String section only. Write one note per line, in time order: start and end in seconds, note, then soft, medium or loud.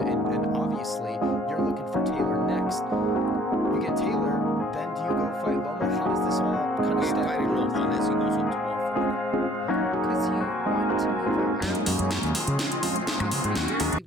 0.00 0.73 D#4 medium
0.00 0.72 G#4 medium
0.00 0.72 A#4 medium
0.00 0.71 F#5 medium
0.74 1.93 C5 medium
0.74 1.93 F5 medium
1.95 2.67 D#4 medium
1.95 2.67 C#5 medium
1.95 4.58 F#5 medium
2.67 3.87 C4 medium
2.67 4.59 G#4 medium
2.67 4.59 A#4 medium
3.88 4.60 D#4 medium
4.60 5.80 C5 medium
4.60 5.80 F5 medium
5.82 6.54 D#4 medium
5.82 6.54 C#5 medium
5.82 7.74 F#5 medium
6.55 7.74 C4 medium
6.55 8.46 G#4 medium
6.55 7.75 A#4 medium
7.76 8.48 D#4 medium
7.76 8.47 A#4 medium
7.76 8.48 F#5 medium
8.49 9.68 C5 medium
8.49 9.68 F5 medium
9.70 10.41 D#4 medium
9.70 10.41 C#5 medium
9.70 10.41 F#5 medium
10.42 11.62 F#4 medium
10.42 11.62 A#4 medium
10.42 11.62 C5 medium
10.42 11.61 G#5 medium
11.63 12.35 D#4 medium
11.63 12.35 A#4 medium
11.63 12.34 G#5 medium
12.35 13.55 F4 medium
12.35 13.55 C6 medium
13.56 13.99 F#4 medium
13.56 13.99 D#5 medium
13.56 13.99 C#6 medium